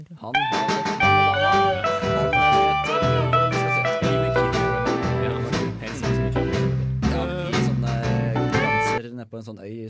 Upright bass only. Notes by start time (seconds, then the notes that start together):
1.02 G1
2.02 D2
3.02 E1
4.02 B1
5.02 E1
5.52 A1
6.03 B1
6.52 C2
7.02 D2
7.52 C2
8.02 B1
8.53 A1